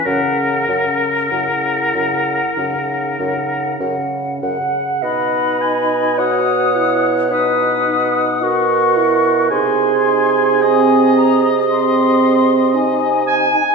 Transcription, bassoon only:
\new Staff \with { instrumentName = "Bassoon" } { \clef bass \time 4/4 \key b \major \tempo 4 = 53 fis,8 fis,8 fis,8 fis,8 fis,8 fis,8 fis,8 fis,8 | b,1 | bis,2.~ bis,8. r16 | }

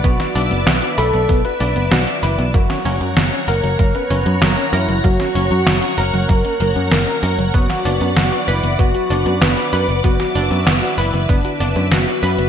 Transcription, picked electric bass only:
\new Staff \with { instrumentName = "Picked electric bass" } { \clef bass \time 4/4 \key b \minor \tempo 4 = 96 b,,16 r16 b,,16 fis,,16 b,,16 r16 b,,16 b,,16 b,,16 r16 b,,16 fis,,16 b,,16 r16 fis,,16 b,,16 | fis,,16 r16 fis,,16 fis,16 fis,,16 r16 fis,,16 fis,,16 fis,,16 r16 fis,,16 fis,16 fis,,16 r16 fis,16 fis,,16 | fis,,16 r16 fis,,16 fis,16 fis,,16 r16 fis,,16 fis,,16 fis,,16 r16 fis,,16 fis,16 fis,,16 r16 fis,16 fis,,16 | fis,,16 r16 fis,,16 fis,16 fis,,16 r16 fis,,16 fis,,16 fis,,16 r16 fis,,16 fis,16 fis,,16 r16 fis,16 fis,,16 |
fis,,16 r16 fis,,16 fis,16 fis,,16 r16 fis,,16 fis,,16 fis,,16 r16 fis,,16 fis,16 fis,,16 r16 fis,16 fis,,16 | }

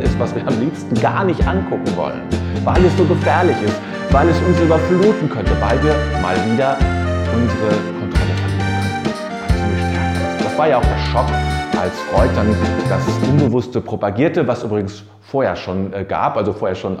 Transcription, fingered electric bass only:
\new Staff \with { instrumentName = "Fingered electric bass" } { \clef bass \time 3/4 \key g \minor \tempo 4 = 134 g,8 r4. bes,4 | f,8 r4. f,8 g,8 | g,2 r4 | f,2 r4 |
d,2 r4 | f,2 r4 | g,2 r4 | f,2 r4 |
d,2 r4 | f,4. c8 a,8 g,8 | }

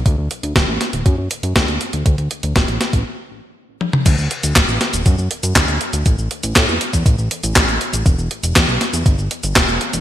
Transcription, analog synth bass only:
\new Staff \with { instrumentName = "Analog synth bass" } { \clef bass \time 4/4 \key d \major \tempo 4 = 120 d,16 d,16 r16 d,16 d,,16 a,,16 r16 d,,16 fis,16 fis,16 r16 fis,16 d,16 d,16 r16 d,16 | d,16 d,16 r16 d,16 d,,16 a,,16 r16 a,,16 r2 | d,16 d,16 r16 d,16 d,,16 a,,16 r16 d,,16 fis,16 fis,16 r16 fis,16 d,16 d,16 r16 d,16 | a,,16 a,,16 r16 a,,16 a,16 e,16 r16 e,16 a,,16 a,,16 r16 a,,16 a,,16 a,,16 r16 a,,16 |
e,,16 e,,16 r16 e,,16 e,16 b,,16 r16 e,16 g,,16 g,,16 r16 g,,16 e,,16 e,,16 r16 e,,16 | }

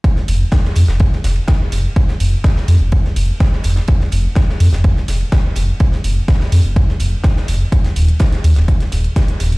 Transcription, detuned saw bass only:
\new Staff \with { instrumentName = "Detuned saw bass" } { \clef bass \time 4/4 \key ees \major \tempo 4 = 125 r8 f,,16 r8. f,16 f,,16 r8 f,,16 r8. f,,16 r16 | r8 f,,16 r8. f,16 f,,16 r8 f,,16 r8. f,,16 r16 | r8 f,,16 r8. f,16 f,,16 r8 f,,16 r8. f,,16 r16 | r8 f,,16 r8. f,16 f,,16 r8 f,,16 r8. f,,16 r16 |
r8 ees,,16 r8. ees,16 ees,,16 r8 ees,,16 r8. ees,,16 r16 | }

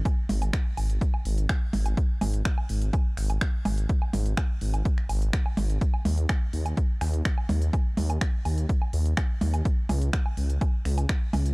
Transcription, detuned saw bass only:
\new Staff \with { instrumentName = "Detuned saw bass" } { \clef bass \time 4/4 \key dis \phrygian \tempo 4 = 125 r8 gis,,8 r8 gis,,8 r8 gis,,8 r8 gis,,8 | r8 gis,,8 r8 gis,,8 r8 gis,,8 r8 gis,,8 | r8 gis,,8 r8 gis,,8 r8 gis,,8 r8 gis,,8 | r8 dis,8 r8 dis,8 r8 dis,8 r8 dis,8 |
r8 dis,8 r8 dis,8 r8 dis,8 r8 dis,8 | r8 cis,8 r8 cis,8 r8 cis,8 r8 cis,8 | }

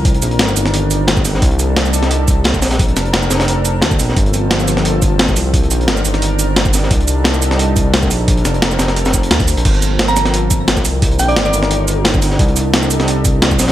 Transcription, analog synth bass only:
\new Staff \with { instrumentName = "Analog synth bass" } { \clef bass \time 4/4 \key c \dorian \tempo 4 = 175 c,8 bes,,8 g,,8 g,,2~ g,,8 | c,2.~ c,8 bes,,8~ | bes,,8 f,,8 f,,8 f,,4. d,8 bes,,8 | g,,2.~ g,,8 c,8~ |
c,8 bes,,8 g,,8 g,,2~ g,,8 | c,2.~ c,8 bes,,8~ | bes,,8 f,,8 f,,8 f,,4. d,8. bes,,16 | g,,2.~ g,,8 c,8~ |
c,8 bes,,8 g,,8 g,,2~ g,,8 | c,2.~ c,8 bes,,8 | }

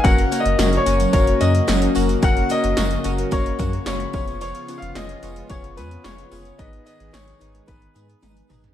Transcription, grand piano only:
\new Staff \with { instrumentName = "Grand piano" } { \time 4/4 \key fis \major \tempo 4 = 110 \tuplet 3/2 { fis''4 dis''8~ dis''8 cis''4 } cis''8 dis''4 r8 | fis''8 dis''4. cis''4 cis''8 cis''8 | \tuplet 3/2 { cis''4 eis''8 } dis''4 cis''8 b'8 cis''4 | dis''8 dis''8 cis''4 b'4. r8 | }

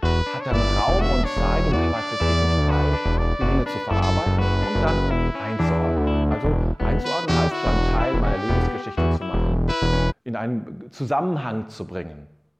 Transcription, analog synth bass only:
\new Staff \with { instrumentName = "Analog synth bass" } { \clef bass \time 7/8 \key e \dorian \tempo 4 = 124 e,,8 r8 g,,8. e,,4 e,,8. | e,8 r8 e,8. d,4 e,,8. | fis,,8 r8 fis,,8. fis,,4 fis,,8. | e,,8 r8 e,8. d,4 e,,8. |
e,,8 r8 e,8 r16 e,,4 e,,8 r16 | e,,8 r8 e,8 r16 e,,4 e,,8. | }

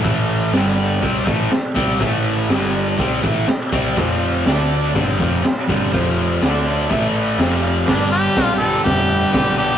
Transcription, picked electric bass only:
\new Staff \with { instrumentName = "Picked electric bass" } { \clef bass \time 4/4 \key g \mixolydian \tempo 4 = 122 a,,4 g,,4 c,8 a,,8 r8 c,8 | a,,4 g,,4 c,8 a,,8 r8 c,8 | f,,4 d,4 g,,8 f,,8 r8 g,,8 | f,,4 d,4 a,,4 f,,4 |
g,,4 b,,4 f,,4 b,,4 | }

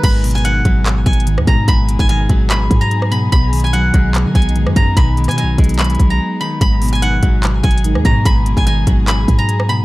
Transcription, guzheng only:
\new Staff \with { instrumentName = "Guzheng" } { \time 4/4 \key gis \minor \tempo 4 = 146 b''8. gis''16 fis''4. gis''4 ais''8 | b''8. gis''16 gis''4 b''8. ais''8. b''8 | b''8. gis''16 fis''4. gis''4 ais''8 | b''8. gis''16 gis''4 b''8. ais''8. b''8 |
b''8. gis''16 fis''4. gis''4 ais''8 | b''8. gis''16 gis''4 b''8. ais''8. b''8 | }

